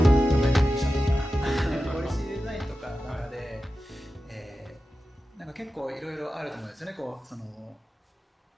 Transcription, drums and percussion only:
0.05 kick loud
0.05 closed hi-hat medium
0.30 closed hi-hat medium
0.43 clap soft
0.43 closed hi-hat soft
0.56 kick loud
0.56 clap loud
0.56 closed hi-hat medium
0.82 closed hi-hat medium
0.95 closed hi-hat soft
1.07 kick loud
1.07 closed hi-hat medium
1.20 closed hi-hat soft
1.33 kick medium
1.33 closed hi-hat medium
1.46 closed hi-hat soft
1.59 kick loud
1.59 clap loud
1.59 closed hi-hat medium
1.84 closed hi-hat medium
1.97 closed hi-hat soft
2.10 kick loud
2.10 closed hi-hat medium
2.36 closed hi-hat medium
2.48 closed hi-hat soft
2.61 kick loud
2.61 clap loud
2.61 closed hi-hat medium
2.87 closed hi-hat medium
3.00 closed hi-hat soft
3.12 kick loud
3.12 closed hi-hat medium
3.25 closed hi-hat soft
3.38 closed hi-hat medium
3.51 closed hi-hat soft
3.64 kick loud
3.64 clap loud
3.64 closed hi-hat medium
3.89 closed hi-hat medium
4.02 closed hi-hat soft
4.15 kick loud
4.15 closed hi-hat medium
4.28 closed hi-hat soft
4.41 closed hi-hat medium
4.53 clap soft
4.53 closed hi-hat soft
4.66 kick loud
4.66 clap loud
4.66 closed hi-hat medium
4.79 closed hi-hat soft
4.92 kick medium
4.92 closed hi-hat medium
5.05 closed hi-hat soft
5.18 kick loud
5.18 closed hi-hat medium
5.30 closed hi-hat soft
5.43 kick medium
5.43 closed hi-hat medium
5.56 closed hi-hat soft
5.69 kick loud
5.69 clap loud
5.69 closed hi-hat medium
5.82 closed hi-hat soft
5.94 closed hi-hat medium
6.07 closed hi-hat soft

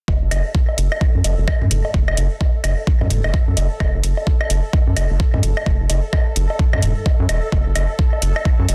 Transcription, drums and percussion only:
0.08 kick loud
0.08 low woodblock soft
0.31 closed hi-hat medium
0.31 claves medium
0.31 low woodblock medium
0.55 kick loud
0.69 low woodblock soft
0.78 closed hi-hat medium
0.92 claves medium
0.92 low woodblock medium
1.01 kick loud
1.24 closed hi-hat medium
1.24 low woodblock soft
1.48 kick loud
1.48 claves medium
1.48 low woodblock medium
1.61 mid tom medium
1.71 closed hi-hat medium
1.85 low woodblock soft
1.94 kick loud
2.08 claves medium
2.08 low woodblock medium
2.17 closed hi-hat medium
2.41 kick loud
2.41 low woodblock soft
2.64 closed hi-hat medium
2.64 claves medium
2.64 low woodblock medium
2.87 kick loud
3.01 mid tom medium
3.01 low woodblock soft
3.10 closed hi-hat medium
3.10 mid tom medium
3.24 claves medium
3.24 low woodblock medium
3.34 kick loud
3.57 closed hi-hat medium
3.57 low woodblock soft
3.80 kick loud
3.80 claves medium
3.80 low woodblock medium
4.04 closed hi-hat medium
4.17 low woodblock soft
4.27 kick loud
4.41 claves medium
4.41 low woodblock medium
4.50 closed hi-hat medium
4.73 kick loud
4.73 low woodblock soft
4.96 closed hi-hat medium
4.96 claves medium
4.96 low woodblock medium
5.20 kick loud
5.34 mid tom medium
5.34 low woodblock soft
5.43 closed hi-hat medium
5.57 claves medium
5.57 low woodblock medium
5.66 kick loud
5.90 closed hi-hat medium
5.90 low woodblock soft
6.13 kick loud
6.13 claves medium
6.13 low woodblock medium
6.36 closed hi-hat medium
6.50 low woodblock soft
6.59 kick loud
6.73 mid tom medium
6.73 claves medium
6.73 low woodblock medium
6.82 closed hi-hat medium
6.82 mid tom medium
7.06 kick loud
7.06 low woodblock soft
7.29 closed hi-hat medium
7.29 claves medium
7.29 low woodblock medium
7.52 kick loud
7.52 low woodblock soft
7.76 closed hi-hat medium
7.76 claves medium
7.76 low woodblock medium
7.99 kick loud
8.13 low woodblock soft
8.22 closed hi-hat medium
8.36 claves medium
8.36 low woodblock medium
8.45 kick loud
8.69 closed hi-hat medium
8.69 low woodblock soft

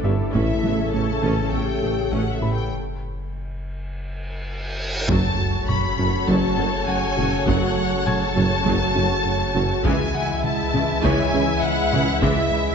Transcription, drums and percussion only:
0.35 taiko medium
1.23 taiko medium
5.09 taiko loud
5.69 taiko mid medium
5.99 taiko mid soft
6.28 taiko medium
7.18 taiko mid soft
7.47 taiko medium
8.07 taiko mid medium
8.37 taiko mid soft
8.67 taiko medium
9.55 taiko mid soft
9.85 taiko loud
10.44 taiko mid medium
10.74 taiko mid soft
11.04 taiko medium
11.93 taiko mid medium
12.23 taiko loud

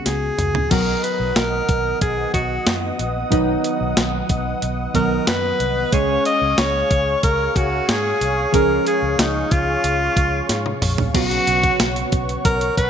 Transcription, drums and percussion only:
0.06 snare medium
0.06 closed hi-hat medium
0.38 closed hi-hat medium
0.38 mid tom medium
0.55 floor tom medium
0.71 kick loud
0.71 closed hi-hat medium
0.71 crash medium
1.04 closed hi-hat medium
1.36 snare loud
1.36 closed hi-hat medium
1.69 kick medium
1.69 closed hi-hat medium
2.01 kick loud
2.01 closed hi-hat medium
2.34 kick medium
2.34 closed hi-hat medium
2.67 snare loud
2.67 closed hi-hat medium
2.99 closed hi-hat medium
3.32 kick loud
3.32 closed hi-hat medium
3.64 closed hi-hat medium
3.97 snare loud
3.97 closed hi-hat medium
4.29 kick medium
4.29 closed hi-hat medium
4.62 closed hi-hat medium
4.95 kick medium
4.95 closed hi-hat medium
5.27 snare loud
5.27 closed hi-hat loud
5.60 closed hi-hat medium
5.92 kick loud
5.92 closed hi-hat medium
6.25 closed hi-hat medium
6.58 snare loud
6.58 closed hi-hat loud
6.91 kick medium
6.91 closed hi-hat medium
7.23 kick loud
7.23 closed hi-hat medium
7.56 kick medium
7.56 closed hi-hat medium
7.89 snare loud
7.89 closed hi-hat medium
8.21 closed hi-hat medium
8.54 kick loud
8.54 closed hi-hat medium
8.87 closed hi-hat medium
9.19 snare loud
9.19 closed hi-hat loud
9.51 kick medium
9.51 closed hi-hat medium
9.84 closed hi-hat medium
10.17 kick medium
10.17 closed hi-hat medium
10.49 snare medium
10.49 closed hi-hat loud
10.66 high tom medium
10.82 mid tom medium
10.82 open hi-hat medium
10.98 floor tom medium
11.15 kick loud
11.15 closed hi-hat medium
11.15 crash loud
11.31 closed hi-hat medium
11.47 closed hi-hat medium
11.63 kick medium
11.63 closed hi-hat medium
11.80 snare loud
11.80 closed hi-hat loud
11.80 tambourine medium
11.96 closed hi-hat medium
12.12 kick medium
12.12 closed hi-hat medium
12.29 closed hi-hat soft
12.45 kick loud
12.45 closed hi-hat medium
12.61 closed hi-hat medium
12.77 kick medium
12.77 closed hi-hat medium

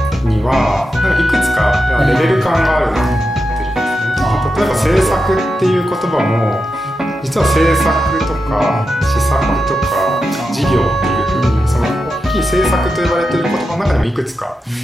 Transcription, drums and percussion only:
0.12 kick loud
0.12 cross-stick loud
0.12 closed hi-hat medium
0.52 open hi-hat medium
0.77 closed hi-hat soft
0.93 kick medium
0.93 closed hi-hat medium
1.34 cross-stick medium
1.34 closed hi-hat medium
1.59 kick medium
1.59 closed hi-hat soft
1.73 kick loud
1.73 cross-stick loud
1.73 closed hi-hat medium
2.16 closed hi-hat medium
2.41 closed hi-hat soft
2.55 kick loud
2.55 closed hi-hat medium
2.96 closed hi-hat medium
3.20 closed hi-hat soft
3.36 kick medium
3.36 cross-stick medium
3.36 closed hi-hat medium
3.76 open hi-hat medium
4.01 closed hi-hat soft
4.17 kick medium
4.17 closed hi-hat medium
4.58 closed hi-hat medium
4.82 kick medium
4.82 closed hi-hat medium
4.96 kick loud
4.96 cross-stick loud
4.96 closed hi-hat medium
5.39 closed hi-hat medium
5.64 closed hi-hat soft
7.40 kick medium
7.40 crash loud
7.82 closed hi-hat medium
8.05 kick medium
8.05 closed hi-hat medium
8.20 kick loud
8.20 cross-stick loud
8.20 closed hi-hat loud
8.62 closed hi-hat medium
8.87 closed hi-hat soft
9.01 kick loud
9.01 closed hi-hat loud
9.42 closed hi-hat medium
9.67 closed hi-hat soft
9.82 kick loud
9.82 cross-stick loud
9.82 closed hi-hat medium
10.22 open hi-hat medium
10.47 closed hi-hat medium
10.63 kick medium
10.63 closed hi-hat medium
11.04 closed hi-hat medium
11.28 kick medium
11.28 closed hi-hat medium
11.43 kick loud
11.43 cross-stick loud
11.43 closed hi-hat loud
11.85 closed hi-hat medium
12.10 closed hi-hat soft
12.24 kick loud
12.24 closed hi-hat medium
12.65 closed hi-hat medium
12.89 closed hi-hat medium
13.05 kick loud
13.05 cross-stick loud
13.05 closed hi-hat medium
13.45 open hi-hat medium
13.70 closed hi-hat medium
13.85 kick loud
13.85 closed hi-hat medium

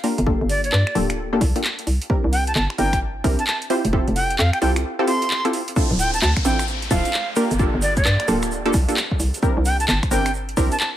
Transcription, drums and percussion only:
0.04 open hi-hat medium
0.18 closed hi-hat medium
0.27 kick loud
0.49 open hi-hat loud
0.64 closed hi-hat medium
0.72 clap loud
0.87 finger snap medium
0.95 open hi-hat medium
1.10 finger snap medium
1.10 closed hi-hat medium
1.41 kick loud
1.41 open hi-hat loud
1.56 closed hi-hat medium
1.64 clap loud
1.79 closed hi-hat medium
1.87 open hi-hat medium
2.02 closed hi-hat medium
2.10 kick loud
2.33 open hi-hat loud
2.47 closed hi-hat medium
2.56 clap loud
2.70 finger snap medium
2.78 open hi-hat loud
2.93 finger snap medium
2.93 kick medium
2.93 closed hi-hat medium
3.24 kick loud
3.24 open hi-hat loud
3.39 closed hi-hat medium
3.47 clap loud
3.62 closed hi-hat medium
3.70 open hi-hat medium
3.85 closed hi-hat medium
3.93 kick loud
4.08 closed hi-hat soft
4.16 open hi-hat loud
4.30 closed hi-hat medium
4.39 clap loud
4.53 finger snap medium
4.53 closed hi-hat soft
4.62 open hi-hat medium
4.76 finger snap medium
4.76 closed hi-hat medium
5.07 open hi-hat loud
5.22 closed hi-hat medium
5.30 clap loud
5.45 closed hi-hat medium
5.53 open hi-hat loud
5.68 closed hi-hat medium
5.76 kick loud
5.76 shaker soft
5.99 open hi-hat loud
5.99 shaker medium
6.14 closed hi-hat medium
6.14 shaker soft
6.22 clap loud
6.22 shaker soft
6.37 finger snap medium
6.37 kick medium
6.37 closed hi-hat medium
6.45 open hi-hat loud
6.45 shaker medium
6.59 finger snap medium
6.59 closed hi-hat medium
6.59 shaker medium
6.67 shaker soft
6.82 closed hi-hat medium
6.91 kick loud
6.91 open hi-hat loud
6.91 shaker loud
7.05 closed hi-hat medium
7.05 shaker soft
7.13 clap loud
7.13 shaker soft
7.36 open hi-hat medium
7.36 shaker medium
7.51 closed hi-hat medium
7.51 shaker soft
7.59 kick loud
7.59 shaker soft
7.82 open hi-hat loud
7.82 shaker loud
7.97 kick loud
7.97 closed hi-hat medium
7.97 shaker medium
8.05 clap loud
8.05 shaker soft
8.20 finger snap medium
8.20 closed hi-hat soft
8.28 open hi-hat loud
8.28 shaker medium
8.42 finger snap medium
8.42 closed hi-hat medium
8.42 shaker medium
8.51 shaker soft
8.66 closed hi-hat soft
8.74 finger snap soft
8.74 kick loud
8.74 open hi-hat loud
8.74 shaker loud
8.88 closed hi-hat medium
8.88 shaker medium
8.97 clap loud
8.97 shaker soft
9.11 kick medium
9.20 open hi-hat medium
9.20 shaker medium
9.34 closed hi-hat medium
9.34 shaker medium
9.43 kick loud
9.43 shaker soft
9.65 open hi-hat loud
9.65 shaker medium
9.80 closed hi-hat medium
9.80 shaker medium
9.88 clap loud
9.88 shaker soft
10.03 finger snap medium
10.03 kick medium
10.03 closed hi-hat soft
10.11 open hi-hat medium
10.11 shaker loud
10.26 finger snap medium
10.26 closed hi-hat medium
10.26 shaker medium
10.34 shaker soft
10.49 closed hi-hat soft
10.57 kick loud
10.57 open hi-hat loud
10.57 shaker medium
10.72 closed hi-hat medium
10.72 shaker medium
10.79 clap loud
10.79 shaker soft

